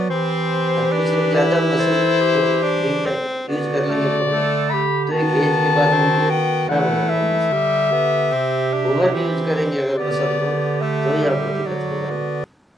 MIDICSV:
0, 0, Header, 1, 5, 480
1, 0, Start_track
1, 0, Tempo, 839161
1, 63, Time_signature, 4, 2, 24, 8
1, 2464, Tempo, 802139
1, 3904, Tempo, 820793
1, 6304, Tempo, 864553
1, 7205, End_track
2, 0, Start_track
2, 0, Title_t, "Clarinet"
2, 0, Program_c, 0, 71
2, 56, Note_on_c, 0, 72, 110
2, 534, Note_on_c, 0, 71, 121
2, 542, Note_off_c, 0, 72, 0
2, 1018, Note_off_c, 0, 71, 0
2, 1024, Note_on_c, 0, 72, 127
2, 1819, Note_off_c, 0, 72, 0
2, 1992, Note_on_c, 0, 74, 125
2, 2700, Note_on_c, 0, 83, 112
2, 2709, Note_off_c, 0, 74, 0
2, 2904, Note_off_c, 0, 83, 0
2, 2907, Note_on_c, 0, 83, 82
2, 2946, Note_on_c, 0, 81, 120
2, 2955, Note_off_c, 0, 83, 0
2, 3658, Note_on_c, 0, 79, 126
2, 3667, Note_off_c, 0, 81, 0
2, 3886, Note_off_c, 0, 79, 0
2, 3890, Note_on_c, 0, 78, 113
2, 4125, Note_on_c, 0, 76, 127
2, 4134, Note_off_c, 0, 78, 0
2, 5660, Note_off_c, 0, 76, 0
2, 5809, Note_on_c, 0, 74, 113
2, 6300, Note_on_c, 0, 76, 98
2, 6309, Note_off_c, 0, 74, 0
2, 6771, Note_on_c, 0, 74, 93
2, 6779, Note_off_c, 0, 76, 0
2, 7205, Note_off_c, 0, 74, 0
2, 7205, End_track
3, 0, Start_track
3, 0, Title_t, "Clarinet"
3, 0, Program_c, 1, 71
3, 0, Note_on_c, 1, 66, 87
3, 63, Note_off_c, 1, 66, 0
3, 76, Note_on_c, 1, 67, 89
3, 1025, Note_on_c, 1, 69, 93
3, 1033, Note_off_c, 1, 67, 0
3, 1263, Note_on_c, 1, 67, 91
3, 1271, Note_off_c, 1, 69, 0
3, 1832, Note_off_c, 1, 67, 0
3, 1991, Note_on_c, 1, 66, 74
3, 2474, Note_on_c, 1, 69, 87
3, 2483, Note_off_c, 1, 66, 0
3, 2718, Note_on_c, 1, 67, 91
3, 2727, Note_off_c, 1, 69, 0
3, 2949, Note_off_c, 1, 67, 0
3, 2953, Note_on_c, 1, 66, 76
3, 3420, Note_off_c, 1, 66, 0
3, 3426, Note_on_c, 1, 66, 83
3, 3896, Note_on_c, 1, 64, 75
3, 3905, Note_off_c, 1, 66, 0
3, 4378, Note_on_c, 1, 67, 81
3, 4387, Note_off_c, 1, 64, 0
3, 4857, Note_off_c, 1, 67, 0
3, 4861, Note_on_c, 1, 67, 93
3, 5650, Note_off_c, 1, 67, 0
3, 5816, Note_on_c, 1, 67, 80
3, 6042, Note_off_c, 1, 67, 0
3, 6056, Note_on_c, 1, 67, 74
3, 6781, Note_on_c, 1, 66, 73
3, 6789, Note_off_c, 1, 67, 0
3, 7205, Note_off_c, 1, 66, 0
3, 7205, End_track
4, 0, Start_track
4, 0, Title_t, "Tenor saxophone"
4, 0, Program_c, 2, 66
4, 56, Note_on_c, 2, 60, 93
4, 529, Note_on_c, 2, 62, 100
4, 537, Note_off_c, 2, 60, 0
4, 768, Note_on_c, 2, 64, 100
4, 776, Note_off_c, 2, 62, 0
4, 1501, Note_on_c, 2, 62, 103
4, 1509, Note_off_c, 2, 64, 0
4, 1749, Note_on_c, 2, 60, 94
4, 1757, Note_off_c, 2, 62, 0
4, 1985, Note_off_c, 2, 60, 0
4, 1989, Note_on_c, 2, 59, 81
4, 2226, Note_on_c, 2, 57, 83
4, 2234, Note_off_c, 2, 59, 0
4, 2394, Note_off_c, 2, 57, 0
4, 2466, Note_on_c, 2, 57, 81
4, 2786, Note_off_c, 2, 57, 0
4, 2942, Note_on_c, 2, 59, 90
4, 3430, Note_on_c, 2, 60, 94
4, 3439, Note_off_c, 2, 59, 0
4, 3655, Note_on_c, 2, 59, 90
4, 3664, Note_off_c, 2, 60, 0
4, 3892, Note_off_c, 2, 59, 0
4, 3896, Note_on_c, 2, 57, 80
4, 4378, Note_on_c, 2, 55, 86
4, 4387, Note_off_c, 2, 57, 0
4, 4607, Note_on_c, 2, 59, 96
4, 4616, Note_off_c, 2, 55, 0
4, 4845, Note_on_c, 2, 60, 89
4, 4854, Note_off_c, 2, 59, 0
4, 5085, Note_on_c, 2, 62, 82
4, 5094, Note_off_c, 2, 60, 0
4, 5323, Note_on_c, 2, 60, 76
4, 5332, Note_off_c, 2, 62, 0
4, 5813, Note_off_c, 2, 60, 0
4, 5817, Note_on_c, 2, 59, 82
4, 6301, Note_on_c, 2, 57, 83
4, 6310, Note_off_c, 2, 59, 0
4, 6536, Note_on_c, 2, 55, 77
4, 6545, Note_off_c, 2, 57, 0
4, 6771, Note_on_c, 2, 54, 76
4, 6780, Note_off_c, 2, 55, 0
4, 7015, Note_on_c, 2, 59, 71
4, 7023, Note_off_c, 2, 54, 0
4, 7205, Note_off_c, 2, 59, 0
4, 7205, End_track
5, 0, Start_track
5, 0, Title_t, "Bass clarinet"
5, 0, Program_c, 3, 71
5, 0, Note_on_c, 3, 54, 89
5, 56, Note_on_c, 3, 52, 84
5, 65, Note_off_c, 3, 54, 0
5, 1829, Note_off_c, 3, 52, 0
5, 1985, Note_on_c, 3, 50, 82
5, 2945, Note_on_c, 3, 51, 94
5, 2954, Note_off_c, 3, 50, 0
5, 3889, Note_off_c, 3, 51, 0
5, 3893, Note_on_c, 3, 52, 81
5, 4370, Note_on_c, 3, 50, 78
5, 4379, Note_off_c, 3, 52, 0
5, 4852, Note_on_c, 3, 48, 83
5, 4861, Note_off_c, 3, 50, 0
5, 5332, Note_on_c, 3, 52, 76
5, 5341, Note_off_c, 3, 48, 0
5, 5664, Note_off_c, 3, 52, 0
5, 5819, Note_on_c, 3, 50, 90
5, 6752, Note_off_c, 3, 50, 0
5, 6773, Note_on_c, 3, 50, 70
5, 7205, Note_off_c, 3, 50, 0
5, 7205, End_track
0, 0, End_of_file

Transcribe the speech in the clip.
अब कुछ लोग ज़्यादा मसल को भी यूज़ कर लेंगे पहले। तो एक एज के बाद उनको खराब हो जाता है मसल। ओवर भी यूज़ करेंगे अगर मसल को तो ही आपको दिक्कत होगा।